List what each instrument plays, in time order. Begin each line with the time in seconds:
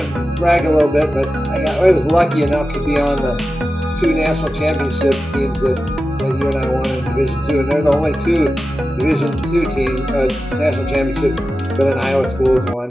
Already playing: 808-style bass E2, clean electric guitar C#3 E3 G#3, analog synth pad C#5 G#5 E6
0.15 808-style bass C#2, clean electric guitar E3, synth pluck B3 B4
0.37 clean electric guitar G#3, closed hi-hat
0.59 808-style bass C#2, synth pluck C#4 C#5, clean electric guitar C#4, closed hi-hat
0.80 808-style bass C#3, clean electric guitar C#3, synth pluck E3 E4, closed hi-hat
0.91 808-style bass C#2
1.02 808-style bass C#2, synth pluck G#3 G#4, closed hi-hat
1.13 808-style bass C#2
1.23 clean electric guitar G#3, cross-stick, closed hi-hat
1.34 synth pluck B3 B4
1.45 clean electric guitar E3, closed hi-hat
1.56 synth pluck C#4 C#5
1.66 clean electric guitar C#3, synth pluck G#3 G#4, snare, closed hi-hat
1.88 clean electric guitar E3, synth pluck B3 B4
2.10 808-style bass C#2, clean electric guitar G#3, closed hi-hat
2.21 808-style bass C#3
2.31 synth pluck A#3 A#4, clean electric guitar C#4, closed hi-hat
2.37 closed hi-hat
2.42 808-style bass C#2, closed hi-hat
2.47 closed hi-hat
2.53 808-style bass E1, synth pluck E3 E4, analog synth pad B4 G#5 D#6, closed hi-hat
2.74 synth pluck G#3 G#4, closed hi-hat
2.85 808-style bass E1
2.96 808-style bass E1, clean electric guitar B3, cross-stick, closed hi-hat
3.07 closed hi-hat
3.18 clean electric guitar G#3, synth pluck A#3 A#4, closed hi-hat
3.39 808-style bass G#1, clean electric guitar E3, snare, closed hi-hat
3.50 808-style bass E1
3.61 808-style bass E2, clean electric guitar G#3, synth pluck B3 B4
3.82 clean electric guitar B3, closed hi-hat
3.93 808-style bass F#1
4.04 808-style bass E1, synth pluck C#4 C#5, clean electric guitar D#4, closed hi-hat
4.25 808-style bass G#1, clean electric guitar E3, synth pluck E3 E4, closed hi-hat
4.47 808-style bass E1, synth pluck G#3 G#4, cross-stick, closed hi-hat
4.58 808-style bass E2
4.69 clean electric guitar B3, closed hi-hat
4.74 closed hi-hat
4.79 synth pluck B3 B4, closed hi-hat
4.85 closed hi-hat
4.90 clean electric guitar G#3, open hi-hat
5.01 synth pluck C#4 C#5
5.12 clean electric guitar E3, synth pluck G#3 G#4, snare, closed hi-hat
5.33 808-style bass B1, clean electric guitar G#3, synth pluck B3 B4
5.55 808-style bass E1, clean electric guitar B3, closed hi-hat
5.66 808-style bass E2
5.76 synth pluck A#3 A#4, clean electric guitar D#4, closed hi-hat
5.87 808-style bass E1, closed hi-hat
5.98 808-style bass C#2, clean electric guitar C#3, synth pluck E3 E4, analog synth pad C#5 G#5 E6, closed hi-hat
6.19 808-style bass C#3, synth pluck G#3 G#4, closed hi-hat
6.31 808-style bass E2
6.41 808-style bass C#2, clean electric guitar G#3, cross-stick, closed hi-hat
6.52 closed hi-hat
6.63 clean electric guitar E3, synth pluck A#3 A#4, closed hi-hat
6.84 808-style bass E2, clean electric guitar C#3, snare, closed hi-hat
7.06 808-style bass C#2, clean electric guitar E3, synth pluck B3 B4
7.27 clean electric guitar G#3, closed hi-hat
7.49 808-style bass C#2, clean electric guitar C#4, synth pluck C#4 C#5, closed hi-hat
7.71 808-style bass C#3, clean electric guitar C#3, synth pluck E3 E4, closed hi-hat
7.82 808-style bass C#2
7.92 808-style bass C#2, synth pluck G#3 G#4, closed hi-hat
8.03 808-style bass C#2
8.14 clean electric guitar G#3, cross-stick, closed hi-hat
8.25 synth pluck B3 B4
8.36 clean electric guitar E3, closed hi-hat
8.46 synth pluck C#4 C#5
8.57 clean electric guitar C#3, synth pluck G#3 G#4, snare, closed hi-hat
8.79 clean electric guitar E3, synth pluck B3 B4
9.00 808-style bass C#2, clean electric guitar G#3, closed hi-hat
9.11 808-style bass C#3
9.21 synth pluck A#3 A#4, clean electric guitar C#4, closed hi-hat
9.27 closed hi-hat
9.33 808-style bass C#2, closed hi-hat
9.38 closed hi-hat
9.43 808-style bass F#1, synth pluck E3 E4, clean electric guitar F#3, analog synth pad C#5 F#5, closed hi-hat
9.65 synth pluck G#3 G#4, closed hi-hat
9.76 808-style bass F#1
9.87 808-style bass F#1, clean electric guitar C#4, cross-stick, closed hi-hat
9.97 closed hi-hat
10.08 synth pluck A#3 A#4, clean electric guitar B3, closed hi-hat
10.29 808-style bass A#1, clean electric guitar F#3, snare, closed hi-hat
10.41 808-style bass F#1
10.51 808-style bass F#2, clean electric guitar B3, synth pluck B3 B4
10.73 clean electric guitar C#4, closed hi-hat
10.84 808-style bass G#1
10.94 808-style bass F#1, synth pluck C#4 C#5, clean electric guitar E4, closed hi-hat
11.16 808-style bass A#1, synth pluck E3 E4, clean electric guitar F#3, closed hi-hat
11.37 808-style bass F#1, synth pluck G#3 G#4, cross-stick, closed hi-hat
11.48 808-style bass F#2
11.59 clean electric guitar C#4, closed hi-hat
11.65 closed hi-hat
11.70 synth pluck A#3 A#4, closed hi-hat
11.75 closed hi-hat
11.81 clean electric guitar B2, open hi-hat
11.92 synth pluck B3 B4
12.02 clean electric guitar F#3, synth pluck F#3 F#4, snare, closed hi-hat
12.24 808-style bass C#2, synth pluck A#3 A#4
12.45 808-style bass F#1, clean electric guitar C#4, closed hi-hat
12.56 808-style bass F#2
12.67 synth pluck G#3 G#4, clean electric guitar E4, closed hi-hat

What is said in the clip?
to brag a little bit, but I got I was lucky enough to be on the two national championship teams that that UNI won in Division Two, and they're the only two Division Two team uh, national championships that an Iowa school has won.